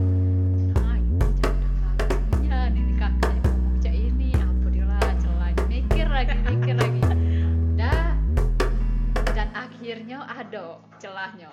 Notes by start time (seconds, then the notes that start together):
Already playing: F#2
0.09 cajon slap
0.31 cajon slap
0.39 cajon slap
0.46 cajon slap
0.54 cajon slap
0.76 A#1, cajon bass
0.98 cajon slap
1.09 F#2
1.21 F#1, cajon bass
1.44 cajon slap
1.66 cajon slap
1.88 cajon slap
1.99 cajon slap
2.10 cajon slap
2.33 B1, cajon bass
2.55 cajon slap
2.77 cajon slap
3.00 cajon slap
3.23 cajon slap
3.44 B1, cajon bass
3.67 cajon slap
3.89 cajon slap
3.97 cajon slap
4.04 cajon slap
4.12 cajon slap
4.34 B1, cajon bass
4.56 cajon slap
4.79 cajon slap
5.02 cajon slap
5.24 cajon slap
5.46 cajon slap
5.58 cajon slap
5.68 cajon slap
5.76 cajon slap
5.83 cajon slap
5.91 E1, cajon bass
6.13 cajon slap
6.35 cajon slap
6.47 B2
6.58 cajon slap
6.81 cajon slap
7.03 E2, cajon bass
7.25 cajon slap
7.48 cajon slap
7.55 cajon slap
7.63 cajon slap
7.70 cajon slap
7.92 G#1, cajon bass
8.15 cajon slap
8.26 E2
8.37 E1, cajon bass
8.60 cajon slap
8.82 cajon slap
9.04 cajon slap
9.16 cajon slap
9.27 cajon slap